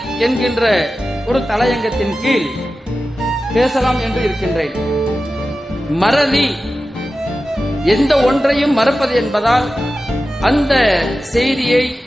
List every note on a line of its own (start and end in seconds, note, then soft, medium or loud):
0.00 0.79 D2 medium
0.00 0.23 D3 medium
0.00 0.23 F3 medium
0.00 0.31 D5 medium
0.04 0.23 A#3 medium
0.04 0.23 D4 medium
0.04 0.24 G4 medium
0.04 0.34 A5 medium
0.35 0.45 D3 medium
0.35 0.46 F3 medium
0.35 0.46 A#3 medium
0.35 0.46 D4 medium
0.35 0.46 G4 medium
0.35 0.98 C5 medium
0.35 0.66 A5 medium
0.67 0.77 D3 medium
0.67 0.77 F3 medium
0.67 0.78 A#3 medium
0.67 0.78 D4 medium
0.67 0.78 G4 medium
0.67 0.97 G5 medium
0.98 1.73 G1 medium
0.98 1.18 D3 medium
0.98 1.18 F3 medium
0.98 1.18 A#3 medium
0.98 1.18 D4 medium
0.98 1.18 G4 medium
0.98 1.92 D5 medium
0.98 1.29 F5 medium
1.29 1.40 D3 medium
1.29 1.40 F3 medium
1.29 1.40 A#3 medium
1.29 1.40 D4 medium
1.29 1.40 G4 medium
1.29 1.64 F5 medium
1.60 1.71 D3 medium
1.60 1.71 F3 medium
1.60 1.71 A#3 medium
1.60 1.71 D4 medium
1.60 1.71 G4 medium
1.60 1.95 A#5 medium
1.92 2.67 D2 medium
1.92 2.12 D3 medium
1.92 2.12 F3 medium
1.92 2.12 C4 medium
1.92 2.12 D4 medium
1.92 2.12 A4 medium
1.92 2.69 C5 medium
1.92 2.14 A5 medium
2.12 2.56 C6 medium
2.23 2.34 D3 medium
2.23 2.34 F3 medium
2.23 2.34 C4 medium
2.23 2.35 D4 medium
2.23 2.35 A4 medium
2.55 2.66 D3 medium
2.55 2.66 F3 medium
2.55 2.66 C4 medium
2.55 2.66 D4 medium
2.55 2.66 A4 medium
2.86 3.62 A#1 medium
2.86 3.06 D3 medium
2.86 3.06 F3 medium
2.86 3.06 A#3 medium
2.86 3.06 D4 medium
2.86 3.06 A4 medium
2.86 3.80 A#4 medium
3.17 3.28 D3 medium
3.17 3.28 F3 medium
3.17 3.28 A#3 medium
3.17 3.28 D4 medium
3.17 3.28 A4 medium
3.17 3.42 A#5 loud
3.44 3.51 G#5 medium
3.49 3.60 D3 medium
3.49 3.60 F3 medium
3.49 3.60 A#3 medium
3.49 3.60 D4 medium
3.49 3.60 A4 medium
3.49 3.81 A5 medium
3.80 4.55 A1 medium
3.80 4.00 E3 medium
3.80 4.00 G3 medium
3.80 4.00 C#4 medium
3.80 4.00 E4 medium
3.80 4.00 A4 medium
3.80 4.74 C#5 medium
3.80 4.11 G5 medium
4.12 4.23 E3 medium
4.12 4.23 G3 medium
4.12 4.23 C#4 medium
4.12 4.23 E4 medium
4.12 4.23 A4 medium
4.12 4.47 G5 medium
4.43 4.54 E3 medium
4.43 4.54 G3 medium
4.43 4.54 C#4 medium
4.43 4.54 E4 medium
4.43 4.54 A4 medium
4.43 4.64 E5 medium
4.63 6.32 D5 medium
4.75 5.50 D2 medium
4.75 4.95 D3 medium
4.75 4.95 F3 medium
4.75 4.95 C4 medium
4.75 4.95 D4 medium
4.75 5.06 A4 medium
4.75 4.95 A4 medium
5.06 5.17 D3 medium
5.06 5.17 F3 medium
5.06 5.17 C4 medium
5.06 5.17 D4 medium
5.06 5.11 G4 medium
5.06 5.17 A4 medium
5.25 5.78 F4 medium
5.37 5.48 D3 medium
5.37 5.48 F3 medium
5.37 5.48 C4 medium
5.37 5.48 D4 medium
5.37 5.48 A4 medium
5.69 6.19 A1 medium
5.69 5.88 D3 medium
5.69 5.89 F3 medium
5.69 5.89 C4 medium
5.69 5.89 D4 medium
5.69 5.89 A4 medium
5.78 6.03 E4 medium
6.00 6.11 D3 medium
6.00 6.11 F3 medium
6.00 6.11 C4 medium
6.00 6.11 D4 medium
6.00 6.19 G4 medium
6.00 6.11 A4 medium
6.19 6.31 A4 medium
6.31 6.56 A1 medium
6.31 6.42 E3 medium
6.31 6.42 G3 medium
6.31 6.42 C#4 medium
6.31 6.42 E4 medium
6.31 6.60 G4 medium
6.31 6.43 A4 medium
6.63 7.38 D2 medium
6.63 6.83 D3 medium
6.63 6.83 F3 medium
6.63 6.83 C4 medium
6.63 6.83 D4 medium
6.63 6.83 A4 medium
6.94 7.05 D3 medium
6.94 7.05 F3 medium
6.94 7.05 C4 medium
6.94 7.05 D4 medium
6.94 7.06 A4 medium
6.94 7.12 G5 medium
7.14 7.29 E5 medium
7.26 7.36 D3 medium
7.26 7.37 F3 medium
7.26 7.37 C4 medium
7.26 7.37 D4 medium
7.26 7.37 A4 medium
7.26 7.45 F5 medium
7.45 7.58 E5 medium
7.57 8.32 G1 medium
7.57 7.77 D3 medium
7.57 7.77 F3 medium
7.57 7.77 A#3 medium
7.57 7.77 D4 medium
7.57 7.77 G4 medium
7.57 7.75 D5 medium
7.76 7.91 F5 medium
7.89 7.99 D3 medium
7.89 7.99 F3 medium
7.89 7.99 A#3 medium
7.89 8.00 D4 medium
7.89 8.00 G4 medium
7.89 8.07 A5 medium
8.08 8.22 G5 medium
8.20 8.31 D3 medium
8.20 8.31 F3 medium
8.20 8.31 A#3 medium
8.20 8.31 D4 medium
8.20 8.31 G4 medium
8.20 8.41 F5 medium
8.39 8.54 E5 medium
8.51 9.26 D2 medium
8.51 8.71 D3 medium
8.51 8.71 F3 medium
8.51 8.71 C4 medium
8.51 8.71 D4 medium
8.51 8.72 A4 medium
8.51 8.70 D5 medium
8.71 8.84 C5 medium
8.83 8.93 D3 medium
8.83 8.93 F3 medium
8.83 8.93 C4 medium
8.83 8.93 D4 medium
8.83 8.93 A4 medium
8.83 8.95 D5 medium
8.93 9.06 E5 medium
9.04 9.15 D5 medium
9.13 9.24 D3 medium
9.13 9.24 F3 medium
9.13 9.25 C4 medium
9.13 9.24 D4 medium
9.13 9.25 A4 medium
9.13 9.36 C5 medium
9.34 9.48 A#4 medium
9.45 9.71 A1 medium
9.45 9.65 D3 medium
9.45 9.65 F3 medium
9.45 9.65 C4 medium
9.45 9.65 D4 medium
9.45 9.65 A4 medium
9.45 9.59 A4 medium
9.57 9.70 C5 medium
9.68 9.80 E5 medium
9.76 10.03 A#1 medium
9.76 9.87 D3 medium
9.76 9.87 F3 medium
9.76 9.87 C4 medium
9.76 9.87 D4 medium
9.76 9.87 A4 medium
9.76 9.98 A5 medium
9.96 10.11 G5 medium
10.08 10.35 A1 medium
10.08 10.19 D3 medium
10.08 10.19 F3 medium
10.08 10.19 C4 medium
10.08 10.19 D4 medium
10.08 10.19 A4 medium
10.08 10.27 F5 medium
10.28 10.42 D#5 medium
10.39 11.14 G1 medium
10.39 10.59 D3 medium
10.39 10.59 F3 medium
10.39 10.59 A#3 medium
10.39 10.59 D4 medium
10.39 10.60 G4 medium
10.39 10.91 D5 medium
10.70 10.81 D3 medium
10.70 10.81 F3 medium
10.70 10.81 A#3 medium
10.70 10.81 D4 medium
10.70 10.82 G4 medium
10.90 11.04 A#4 medium
11.01 11.12 D3 medium
11.01 11.12 F3 medium
11.01 11.12 A#3 medium
11.01 11.12 D4 medium
11.01 11.13 G4 medium
11.01 11.93 A4 medium
11.32 11.93 D2 medium
11.32 11.53 D3 medium
11.32 11.53 F3 medium
11.32 11.53 A#3 medium
11.32 11.53 D4 medium
11.32 11.53 G4 medium
11.64 11.75 D3 medium
11.64 11.75 F3 medium
11.64 11.75 A#3 medium
11.64 11.75 D4 medium
11.64 11.75 G4 medium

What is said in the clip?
என்கின்ற ஒரு தலையங்கத்தின் கீழ் பேசலாம் என்று இருக்கின்றேன். மறதி எந்த ஒன்றையும் மறப்பது என்பதால் அந்த செய்தியை